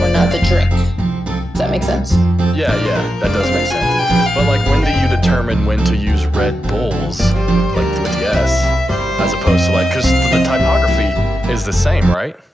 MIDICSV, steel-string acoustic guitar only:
0, 0, Header, 1, 2, 480
1, 0, Start_track
1, 0, Tempo, 282752
1, 711, Time_signature, 4, 2, 24, 8
1, 20611, End_track
2, 0, Start_track
2, 0, Title_t, "Steel-string acoustic guitar"
2, 0, Program_c, 0, 25
2, 238, Note_on_c, 0, 53, 79
2, 245, Note_on_c, 0, 56, 69
2, 255, Note_on_c, 0, 62, 81
2, 266, Note_on_c, 0, 65, 75
2, 268, Note_on_c, 0, 70, 74
2, 415, Note_off_c, 0, 53, 0
2, 418, Note_off_c, 0, 56, 0
2, 423, Note_off_c, 0, 62, 0
2, 428, Note_off_c, 0, 65, 0
2, 430, Note_off_c, 0, 70, 0
2, 724, Note_on_c, 0, 53, 60
2, 726, Note_on_c, 0, 60, 64
2, 739, Note_on_c, 0, 63, 53
2, 749, Note_on_c, 0, 69, 64
2, 1040, Note_off_c, 0, 53, 0
2, 1041, Note_off_c, 0, 60, 0
2, 1048, Note_off_c, 0, 63, 0
2, 1053, Note_off_c, 0, 69, 0
2, 1201, Note_on_c, 0, 53, 71
2, 1204, Note_on_c, 0, 60, 84
2, 1208, Note_on_c, 0, 63, 84
2, 1227, Note_on_c, 0, 69, 79
2, 1376, Note_off_c, 0, 53, 0
2, 1378, Note_off_c, 0, 60, 0
2, 1380, Note_off_c, 0, 63, 0
2, 1389, Note_off_c, 0, 69, 0
2, 1672, Note_on_c, 0, 53, 59
2, 1677, Note_on_c, 0, 60, 54
2, 1687, Note_on_c, 0, 63, 57
2, 1695, Note_on_c, 0, 69, 62
2, 1994, Note_off_c, 0, 53, 0
2, 1996, Note_off_c, 0, 60, 0
2, 2001, Note_off_c, 0, 63, 0
2, 2005, Note_off_c, 0, 69, 0
2, 2139, Note_on_c, 0, 53, 79
2, 2149, Note_on_c, 0, 60, 80
2, 2154, Note_on_c, 0, 63, 90
2, 2155, Note_on_c, 0, 69, 98
2, 2325, Note_off_c, 0, 53, 0
2, 2330, Note_off_c, 0, 60, 0
2, 2332, Note_off_c, 0, 63, 0
2, 2333, Note_off_c, 0, 69, 0
2, 2626, Note_on_c, 0, 48, 59
2, 2636, Note_on_c, 0, 55, 65
2, 2637, Note_on_c, 0, 58, 57
2, 2645, Note_on_c, 0, 63, 69
2, 2652, Note_on_c, 0, 67, 64
2, 2951, Note_off_c, 0, 48, 0
2, 2956, Note_off_c, 0, 55, 0
2, 2957, Note_off_c, 0, 58, 0
2, 2960, Note_off_c, 0, 63, 0
2, 2964, Note_off_c, 0, 67, 0
2, 3075, Note_on_c, 0, 48, 75
2, 3087, Note_on_c, 0, 55, 73
2, 3087, Note_on_c, 0, 63, 84
2, 3091, Note_on_c, 0, 58, 74
2, 3102, Note_on_c, 0, 67, 82
2, 3272, Note_off_c, 0, 48, 0
2, 3279, Note_off_c, 0, 55, 0
2, 3279, Note_off_c, 0, 63, 0
2, 3280, Note_off_c, 0, 58, 0
2, 3286, Note_off_c, 0, 67, 0
2, 3563, Note_on_c, 0, 53, 59
2, 3576, Note_on_c, 0, 60, 48
2, 3581, Note_on_c, 0, 63, 47
2, 3590, Note_on_c, 0, 69, 63
2, 3899, Note_off_c, 0, 53, 0
2, 3906, Note_off_c, 0, 60, 0
2, 3908, Note_off_c, 0, 63, 0
2, 3913, Note_off_c, 0, 69, 0
2, 4048, Note_on_c, 0, 53, 78
2, 4058, Note_on_c, 0, 63, 73
2, 4061, Note_on_c, 0, 60, 84
2, 4075, Note_on_c, 0, 69, 76
2, 4239, Note_off_c, 0, 53, 0
2, 4244, Note_off_c, 0, 63, 0
2, 4245, Note_off_c, 0, 60, 0
2, 4252, Note_off_c, 0, 69, 0
2, 4545, Note_on_c, 0, 53, 55
2, 4551, Note_on_c, 0, 56, 57
2, 4552, Note_on_c, 0, 62, 58
2, 4564, Note_on_c, 0, 65, 61
2, 4564, Note_on_c, 0, 70, 74
2, 4870, Note_off_c, 0, 53, 0
2, 4873, Note_off_c, 0, 56, 0
2, 4873, Note_off_c, 0, 62, 0
2, 4880, Note_off_c, 0, 65, 0
2, 4880, Note_off_c, 0, 70, 0
2, 5016, Note_on_c, 0, 53, 78
2, 5018, Note_on_c, 0, 56, 69
2, 5026, Note_on_c, 0, 62, 76
2, 5028, Note_on_c, 0, 65, 73
2, 5038, Note_on_c, 0, 70, 74
2, 5203, Note_off_c, 0, 53, 0
2, 5204, Note_off_c, 0, 56, 0
2, 5208, Note_off_c, 0, 62, 0
2, 5209, Note_off_c, 0, 65, 0
2, 5214, Note_off_c, 0, 70, 0
2, 5488, Note_on_c, 0, 53, 47
2, 5500, Note_on_c, 0, 56, 62
2, 5501, Note_on_c, 0, 65, 59
2, 5507, Note_on_c, 0, 62, 54
2, 5515, Note_on_c, 0, 70, 57
2, 5821, Note_off_c, 0, 53, 0
2, 5828, Note_off_c, 0, 56, 0
2, 5828, Note_off_c, 0, 65, 0
2, 5831, Note_off_c, 0, 62, 0
2, 5835, Note_off_c, 0, 70, 0
2, 5974, Note_on_c, 0, 53, 72
2, 5987, Note_on_c, 0, 56, 78
2, 5988, Note_on_c, 0, 62, 77
2, 5993, Note_on_c, 0, 65, 81
2, 6000, Note_on_c, 0, 70, 86
2, 6161, Note_off_c, 0, 53, 0
2, 6168, Note_off_c, 0, 56, 0
2, 6169, Note_off_c, 0, 62, 0
2, 6171, Note_off_c, 0, 65, 0
2, 6175, Note_off_c, 0, 70, 0
2, 6466, Note_on_c, 0, 47, 59
2, 6474, Note_on_c, 0, 53, 60
2, 6481, Note_on_c, 0, 59, 56
2, 6488, Note_on_c, 0, 62, 66
2, 6489, Note_on_c, 0, 68, 70
2, 6491, Note_on_c, 0, 71, 64
2, 6790, Note_off_c, 0, 47, 0
2, 6794, Note_off_c, 0, 53, 0
2, 6798, Note_off_c, 0, 59, 0
2, 6801, Note_off_c, 0, 62, 0
2, 6802, Note_off_c, 0, 68, 0
2, 6803, Note_off_c, 0, 71, 0
2, 6942, Note_on_c, 0, 47, 77
2, 6953, Note_on_c, 0, 62, 84
2, 6955, Note_on_c, 0, 53, 81
2, 6956, Note_on_c, 0, 59, 80
2, 6964, Note_on_c, 0, 68, 88
2, 6968, Note_on_c, 0, 71, 82
2, 7126, Note_off_c, 0, 47, 0
2, 7131, Note_off_c, 0, 62, 0
2, 7132, Note_off_c, 0, 53, 0
2, 7132, Note_off_c, 0, 59, 0
2, 7137, Note_off_c, 0, 68, 0
2, 7139, Note_off_c, 0, 71, 0
2, 7425, Note_on_c, 0, 47, 52
2, 7431, Note_on_c, 0, 53, 61
2, 7434, Note_on_c, 0, 59, 51
2, 7436, Note_on_c, 0, 62, 55
2, 7444, Note_on_c, 0, 68, 61
2, 7448, Note_on_c, 0, 71, 53
2, 7749, Note_off_c, 0, 47, 0
2, 7753, Note_off_c, 0, 53, 0
2, 7754, Note_off_c, 0, 59, 0
2, 7755, Note_off_c, 0, 62, 0
2, 7759, Note_off_c, 0, 68, 0
2, 7761, Note_off_c, 0, 71, 0
2, 7902, Note_on_c, 0, 47, 73
2, 7906, Note_on_c, 0, 53, 79
2, 7910, Note_on_c, 0, 59, 76
2, 7913, Note_on_c, 0, 68, 84
2, 7914, Note_on_c, 0, 62, 86
2, 7919, Note_on_c, 0, 71, 92
2, 8085, Note_off_c, 0, 47, 0
2, 8088, Note_off_c, 0, 53, 0
2, 8089, Note_off_c, 0, 59, 0
2, 8091, Note_off_c, 0, 62, 0
2, 8091, Note_off_c, 0, 68, 0
2, 8094, Note_off_c, 0, 71, 0
2, 8364, Note_on_c, 0, 53, 62
2, 8371, Note_on_c, 0, 60, 55
2, 8377, Note_on_c, 0, 63, 61
2, 8394, Note_on_c, 0, 69, 70
2, 8699, Note_off_c, 0, 53, 0
2, 8702, Note_off_c, 0, 60, 0
2, 8705, Note_off_c, 0, 63, 0
2, 8714, Note_off_c, 0, 69, 0
2, 8867, Note_on_c, 0, 53, 77
2, 8871, Note_on_c, 0, 60, 75
2, 8881, Note_on_c, 0, 63, 75
2, 8891, Note_on_c, 0, 69, 90
2, 9048, Note_off_c, 0, 53, 0
2, 9050, Note_off_c, 0, 60, 0
2, 9054, Note_off_c, 0, 63, 0
2, 9059, Note_off_c, 0, 69, 0
2, 9333, Note_on_c, 0, 53, 55
2, 9349, Note_on_c, 0, 60, 51
2, 9349, Note_on_c, 0, 63, 59
2, 9360, Note_on_c, 0, 69, 59
2, 9663, Note_off_c, 0, 53, 0
2, 9671, Note_off_c, 0, 60, 0
2, 9671, Note_off_c, 0, 63, 0
2, 9676, Note_off_c, 0, 69, 0
2, 9809, Note_on_c, 0, 53, 69
2, 9816, Note_on_c, 0, 63, 90
2, 9819, Note_on_c, 0, 60, 75
2, 9827, Note_on_c, 0, 69, 85
2, 9999, Note_off_c, 0, 53, 0
2, 10002, Note_off_c, 0, 63, 0
2, 10003, Note_off_c, 0, 60, 0
2, 10008, Note_off_c, 0, 69, 0
2, 10292, Note_on_c, 0, 57, 58
2, 10299, Note_on_c, 0, 50, 60
2, 10300, Note_on_c, 0, 60, 61
2, 10313, Note_on_c, 0, 69, 62
2, 10315, Note_on_c, 0, 66, 59
2, 10623, Note_off_c, 0, 57, 0
2, 10626, Note_off_c, 0, 50, 0
2, 10627, Note_off_c, 0, 60, 0
2, 10633, Note_off_c, 0, 69, 0
2, 10634, Note_off_c, 0, 66, 0
2, 10755, Note_on_c, 0, 50, 85
2, 10766, Note_on_c, 0, 57, 82
2, 10771, Note_on_c, 0, 60, 77
2, 10774, Note_on_c, 0, 66, 81
2, 10787, Note_on_c, 0, 69, 82
2, 10952, Note_off_c, 0, 50, 0
2, 10957, Note_off_c, 0, 57, 0
2, 10960, Note_off_c, 0, 60, 0
2, 10961, Note_off_c, 0, 66, 0
2, 10967, Note_off_c, 0, 69, 0
2, 11258, Note_on_c, 0, 50, 53
2, 11268, Note_on_c, 0, 57, 62
2, 11276, Note_on_c, 0, 66, 52
2, 11277, Note_on_c, 0, 60, 52
2, 11288, Note_on_c, 0, 69, 60
2, 11586, Note_off_c, 0, 50, 0
2, 11591, Note_off_c, 0, 57, 0
2, 11595, Note_off_c, 0, 60, 0
2, 11595, Note_off_c, 0, 66, 0
2, 11601, Note_off_c, 0, 69, 0
2, 11726, Note_on_c, 0, 50, 80
2, 11728, Note_on_c, 0, 57, 82
2, 11739, Note_on_c, 0, 60, 69
2, 11739, Note_on_c, 0, 69, 80
2, 11741, Note_on_c, 0, 66, 80
2, 11917, Note_off_c, 0, 50, 0
2, 11918, Note_off_c, 0, 57, 0
2, 11923, Note_off_c, 0, 69, 0
2, 11924, Note_off_c, 0, 60, 0
2, 11924, Note_off_c, 0, 66, 0
2, 12213, Note_on_c, 0, 50, 54
2, 12216, Note_on_c, 0, 53, 60
2, 12220, Note_on_c, 0, 58, 54
2, 12220, Note_on_c, 0, 62, 54
2, 12233, Note_on_c, 0, 67, 68
2, 12543, Note_off_c, 0, 50, 0
2, 12545, Note_off_c, 0, 53, 0
2, 12547, Note_off_c, 0, 58, 0
2, 12547, Note_off_c, 0, 62, 0
2, 12554, Note_off_c, 0, 67, 0
2, 12691, Note_on_c, 0, 50, 79
2, 12701, Note_on_c, 0, 62, 86
2, 12702, Note_on_c, 0, 53, 81
2, 12703, Note_on_c, 0, 58, 76
2, 12713, Note_on_c, 0, 67, 79
2, 12880, Note_off_c, 0, 50, 0
2, 12885, Note_off_c, 0, 53, 0
2, 12885, Note_off_c, 0, 62, 0
2, 12886, Note_off_c, 0, 58, 0
2, 12891, Note_off_c, 0, 67, 0
2, 13188, Note_on_c, 0, 50, 57
2, 13196, Note_on_c, 0, 53, 49
2, 13198, Note_on_c, 0, 58, 57
2, 13208, Note_on_c, 0, 62, 59
2, 13213, Note_on_c, 0, 67, 57
2, 13512, Note_off_c, 0, 50, 0
2, 13515, Note_off_c, 0, 53, 0
2, 13516, Note_off_c, 0, 58, 0
2, 13521, Note_off_c, 0, 62, 0
2, 13524, Note_off_c, 0, 67, 0
2, 13677, Note_on_c, 0, 50, 73
2, 13690, Note_on_c, 0, 53, 81
2, 13696, Note_on_c, 0, 58, 79
2, 13696, Note_on_c, 0, 62, 77
2, 13702, Note_on_c, 0, 67, 84
2, 13853, Note_off_c, 0, 50, 0
2, 13860, Note_off_c, 0, 53, 0
2, 13862, Note_off_c, 0, 58, 0
2, 13863, Note_off_c, 0, 62, 0
2, 13865, Note_off_c, 0, 67, 0
2, 14144, Note_on_c, 0, 48, 59
2, 14147, Note_on_c, 0, 55, 55
2, 14158, Note_on_c, 0, 58, 63
2, 14165, Note_on_c, 0, 64, 63
2, 14166, Note_on_c, 0, 67, 61
2, 14469, Note_off_c, 0, 48, 0
2, 14471, Note_off_c, 0, 55, 0
2, 14476, Note_off_c, 0, 58, 0
2, 14480, Note_off_c, 0, 64, 0
2, 14481, Note_off_c, 0, 67, 0
2, 14639, Note_on_c, 0, 48, 66
2, 14641, Note_on_c, 0, 55, 76
2, 14650, Note_on_c, 0, 58, 90
2, 14659, Note_on_c, 0, 64, 76
2, 14663, Note_on_c, 0, 67, 77
2, 14814, Note_off_c, 0, 48, 0
2, 14815, Note_off_c, 0, 55, 0
2, 14820, Note_off_c, 0, 58, 0
2, 14824, Note_off_c, 0, 64, 0
2, 14826, Note_off_c, 0, 67, 0
2, 15104, Note_on_c, 0, 48, 48
2, 15110, Note_on_c, 0, 55, 57
2, 15119, Note_on_c, 0, 58, 55
2, 15121, Note_on_c, 0, 64, 57
2, 15123, Note_on_c, 0, 67, 61
2, 15430, Note_off_c, 0, 48, 0
2, 15433, Note_off_c, 0, 55, 0
2, 15438, Note_off_c, 0, 58, 0
2, 15438, Note_off_c, 0, 64, 0
2, 15440, Note_off_c, 0, 67, 0
2, 15586, Note_on_c, 0, 48, 67
2, 15590, Note_on_c, 0, 55, 72
2, 15594, Note_on_c, 0, 58, 79
2, 15595, Note_on_c, 0, 64, 74
2, 15610, Note_on_c, 0, 67, 94
2, 15769, Note_off_c, 0, 48, 0
2, 15770, Note_off_c, 0, 55, 0
2, 15772, Note_off_c, 0, 58, 0
2, 15773, Note_off_c, 0, 64, 0
2, 15781, Note_off_c, 0, 67, 0
2, 16060, Note_on_c, 0, 53, 64
2, 16066, Note_on_c, 0, 60, 70
2, 16073, Note_on_c, 0, 63, 58
2, 16084, Note_on_c, 0, 69, 61
2, 16388, Note_off_c, 0, 53, 0
2, 16391, Note_off_c, 0, 60, 0
2, 16395, Note_off_c, 0, 63, 0
2, 16401, Note_off_c, 0, 69, 0
2, 16527, Note_on_c, 0, 53, 71
2, 16541, Note_on_c, 0, 60, 82
2, 16548, Note_on_c, 0, 63, 80
2, 16550, Note_on_c, 0, 69, 82
2, 16720, Note_off_c, 0, 53, 0
2, 16726, Note_off_c, 0, 60, 0
2, 16730, Note_off_c, 0, 63, 0
2, 16731, Note_off_c, 0, 69, 0
2, 17023, Note_on_c, 0, 53, 55
2, 17029, Note_on_c, 0, 60, 60
2, 17036, Note_on_c, 0, 69, 62
2, 17045, Note_on_c, 0, 63, 52
2, 17351, Note_off_c, 0, 53, 0
2, 17354, Note_off_c, 0, 60, 0
2, 17357, Note_off_c, 0, 69, 0
2, 17361, Note_off_c, 0, 63, 0
2, 17489, Note_on_c, 0, 53, 73
2, 17496, Note_on_c, 0, 60, 78
2, 17510, Note_on_c, 0, 63, 75
2, 17510, Note_on_c, 0, 69, 91
2, 17681, Note_off_c, 0, 53, 0
2, 17685, Note_off_c, 0, 60, 0
2, 17691, Note_off_c, 0, 63, 0
2, 17691, Note_off_c, 0, 69, 0
2, 17985, Note_on_c, 0, 48, 55
2, 17993, Note_on_c, 0, 55, 55
2, 18003, Note_on_c, 0, 64, 63
2, 18003, Note_on_c, 0, 67, 70
2, 18004, Note_on_c, 0, 58, 56
2, 18312, Note_off_c, 0, 48, 0
2, 18316, Note_off_c, 0, 55, 0
2, 18321, Note_off_c, 0, 64, 0
2, 18321, Note_off_c, 0, 67, 0
2, 18322, Note_off_c, 0, 58, 0
2, 18465, Note_on_c, 0, 48, 77
2, 18468, Note_on_c, 0, 55, 73
2, 18476, Note_on_c, 0, 64, 88
2, 18482, Note_on_c, 0, 58, 76
2, 18492, Note_on_c, 0, 67, 87
2, 18650, Note_off_c, 0, 48, 0
2, 18651, Note_off_c, 0, 55, 0
2, 18655, Note_off_c, 0, 64, 0
2, 18658, Note_off_c, 0, 58, 0
2, 18663, Note_off_c, 0, 67, 0
2, 18931, Note_on_c, 0, 48, 57
2, 18937, Note_on_c, 0, 58, 59
2, 18938, Note_on_c, 0, 55, 53
2, 18953, Note_on_c, 0, 64, 57
2, 18955, Note_on_c, 0, 67, 63
2, 19265, Note_off_c, 0, 48, 0
2, 19268, Note_off_c, 0, 58, 0
2, 19269, Note_off_c, 0, 55, 0
2, 19276, Note_off_c, 0, 64, 0
2, 19277, Note_off_c, 0, 67, 0
2, 19406, Note_on_c, 0, 48, 74
2, 19417, Note_on_c, 0, 55, 76
2, 19417, Note_on_c, 0, 58, 78
2, 19419, Note_on_c, 0, 64, 89
2, 19434, Note_on_c, 0, 67, 78
2, 19600, Note_off_c, 0, 48, 0
2, 19606, Note_off_c, 0, 55, 0
2, 19606, Note_off_c, 0, 58, 0
2, 19607, Note_off_c, 0, 64, 0
2, 19614, Note_off_c, 0, 67, 0
2, 19902, Note_on_c, 0, 53, 60
2, 19908, Note_on_c, 0, 60, 58
2, 19920, Note_on_c, 0, 63, 57
2, 19925, Note_on_c, 0, 69, 71
2, 20231, Note_off_c, 0, 53, 0
2, 20234, Note_off_c, 0, 60, 0
2, 20240, Note_off_c, 0, 63, 0
2, 20243, Note_off_c, 0, 69, 0
2, 20394, Note_on_c, 0, 53, 78
2, 20399, Note_on_c, 0, 60, 84
2, 20406, Note_on_c, 0, 63, 77
2, 20417, Note_on_c, 0, 69, 91
2, 20574, Note_off_c, 0, 53, 0
2, 20577, Note_off_c, 0, 60, 0
2, 20581, Note_off_c, 0, 63, 0
2, 20586, Note_off_c, 0, 69, 0
2, 20611, End_track
0, 0, End_of_file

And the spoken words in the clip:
We're not the drink. Does that make sense? Yeah, yeah, that does make sense. But like, when do you determine when to use Red Bulls, like with the S, as opposed to like, because the typography is the same, right?